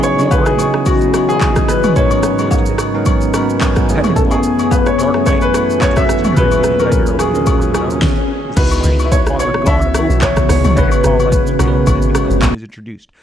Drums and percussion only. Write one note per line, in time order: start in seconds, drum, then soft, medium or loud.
0.03 shaker medium
0.19 high agogo medium
0.19 shaker soft
0.31 kick loud
0.31 low woodblock medium
0.31 shaker medium
0.46 cross-stick medium
0.46 shaker medium
0.59 high agogo medium
0.59 shaker medium
0.74 cross-stick medium
0.86 kick loud
0.86 high agogo medium
0.86 shaker medium
1.01 shaker soft
1.14 cross-stick medium
1.14 high agogo medium
1.14 shaker loud
1.30 shaker soft
1.41 kick medium
1.41 clap loud
1.41 high agogo medium
1.41 shaker medium
1.56 kick medium
1.56 cross-stick medium
1.56 shaker medium
1.68 cross-stick medium
1.68 shaker loud
1.83 mid tom loud
1.83 high agogo medium
1.83 shaker medium
1.96 kick loud
1.96 shaker medium
2.11 high agogo medium
2.11 shaker medium
2.23 cross-stick medium
2.23 shaker medium
2.39 high agogo medium
2.39 shaker soft
2.51 kick loud
2.51 low woodblock medium
2.51 shaker medium
2.66 shaker medium
2.78 cross-stick medium
2.78 high agogo medium
2.78 shaker medium
3.05 kick loud
3.05 high agogo medium
3.05 shaker medium
3.21 shaker soft
3.34 cross-stick medium
3.34 high agogo medium
3.34 shaker loud
3.50 shaker soft
3.61 kick medium
3.61 clap loud
3.61 high agogo medium
3.61 shaker medium
3.76 kick medium
3.76 cross-stick medium
3.76 shaker medium
3.89 shaker loud
4.04 mid tom loud
4.04 high agogo medium
4.04 shaker medium
4.16 kick loud
4.16 shaker medium
4.31 high agogo medium
4.31 shaker medium
4.43 shaker medium
4.59 high agogo medium
4.59 shaker soft
4.71 kick loud
4.71 low woodblock medium
4.71 shaker medium
4.86 cross-stick medium
4.86 shaker medium
4.99 high agogo medium
4.99 shaker medium
5.14 cross-stick medium
5.26 kick loud
5.26 high agogo medium
5.26 shaker medium
5.41 shaker soft
5.54 cross-stick medium
5.54 high agogo medium
5.54 shaker loud
5.70 shaker soft
5.81 kick medium
5.81 clap medium
5.81 high agogo medium
5.81 shaker medium
5.96 kick medium
5.96 cross-stick medium
5.96 shaker medium
6.09 cross-stick loud
6.09 shaker loud
6.24 mid tom loud
6.24 high agogo medium
6.24 shaker medium
6.37 kick loud
6.37 shaker medium
6.51 high agogo medium
6.51 shaker medium
6.63 cross-stick medium
6.63 shaker medium
6.79 high agogo medium
6.79 shaker medium
6.92 kick loud
6.92 shaker medium
7.06 shaker medium
7.19 cross-stick medium
7.19 high agogo medium
7.19 shaker medium
7.35 shaker medium
7.46 kick loud
7.46 high agogo medium
7.46 shaker medium
7.61 shaker soft
7.74 cross-stick medium
7.74 high agogo medium
7.74 shaker loud
7.90 shaker soft
8.02 kick loud
8.02 snare medium
8.57 kick loud
8.57 crash loud
8.57 shaker medium
8.71 high agogo medium
8.71 shaker medium
8.83 shaker medium
8.99 high agogo medium
8.99 shaker medium
9.12 kick loud
9.12 shaker medium
9.26 cross-stick medium
9.26 shaker medium
9.39 high agogo medium
9.39 shaker medium
9.54 cross-stick medium
9.66 kick loud
9.66 high agogo medium
9.66 shaker medium
9.81 shaker soft
9.94 cross-stick loud
9.94 high agogo medium
9.94 shaker loud
10.10 shaker soft
10.21 kick loud
10.21 clap loud
10.21 high agogo medium
10.21 shaker medium
10.36 kick loud
10.36 cross-stick loud
10.36 shaker medium
10.49 cross-stick medium
10.49 open hi-hat medium
10.49 shaker loud
10.64 mid tom loud
10.64 high agogo medium
10.64 shaker medium
10.77 kick loud
10.77 shaker medium
10.92 high agogo medium
10.92 shaker medium
11.04 cross-stick medium
11.04 shaker medium
11.20 high agogo medium
11.20 shaker medium
11.32 kick loud
11.32 shaker medium
11.47 shaker medium
11.59 cross-stick medium
11.59 high agogo medium
11.59 shaker medium
11.86 kick loud
11.86 high agogo medium
11.86 shaker medium
12.02 shaker soft
12.15 cross-stick loud
12.15 high agogo medium
12.15 shaker loud
12.31 shaker medium
12.42 kick medium
12.42 clap loud
12.42 high agogo medium
12.42 shaker medium